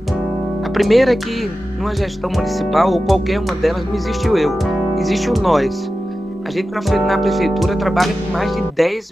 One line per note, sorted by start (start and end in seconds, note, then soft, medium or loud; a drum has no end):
0.07 0.80 A1 medium
0.07 2.30 G3 medium
0.07 2.30 B3 medium
0.07 2.31 C#4 medium
0.07 kick medium
0.07 closed hi-hat medium
0.11 2.32 E4 medium
0.11 2.32 F#4 medium
0.83 1.61 G1 medium
0.83 closed hi-hat medium
1.21 finger snap medium
1.21 closed hi-hat medium
1.59 1.93 B1 medium
1.97 2.31 F#1 medium
1.97 kick medium
1.97 closed hi-hat medium
2.32 3.06 G1 medium
2.32 4.56 G3 medium
2.32 4.56 A3 medium
2.32 4.57 B3 medium
2.32 kick medium
2.32 closed hi-hat medium
2.36 4.58 D4 medium
2.36 3.84 F#4 medium
3.09 4.19 B1 loud
3.09 kick medium
3.09 closed hi-hat medium
3.47 finger snap medium
3.47 closed hi-hat medium
3.87 4.04 E4 soft
3.87 4.04 G4 medium
4.05 4.23 G4 soft
4.05 4.22 B4 medium
4.23 4.57 G#1 medium
4.23 4.42 F#4 soft
4.23 4.42 A4 medium
4.23 kick medium
4.23 closed hi-hat medium
4.43 4.63 E4 medium
4.43 4.78 G4 medium
4.60 5.33 A1 medium
4.60 6.83 G3 medium
4.60 6.83 B3 medium
4.60 6.84 C#4 medium
4.60 kick medium
4.60 closed hi-hat medium
4.64 6.85 E4 medium
4.64 6.85 F#4 medium
5.35 5.70 G1 medium
5.35 kick medium
5.35 closed hi-hat medium
6.86 7.64 G1 loud
6.86 8.71 G3 medium
6.86 8.71 B3 medium
6.86 8.71 D4 medium
6.86 kick loud
6.86 closed hi-hat medium
6.90 8.36 F#4 medium
6.90 8.37 A4 medium
7.62 8.71 A1 medium
7.62 kick medium
7.62 closed hi-hat medium
8.00 snare loud
8.00 closed hi-hat medium
8.39 8.71 G4 medium
8.39 8.71 B4 medium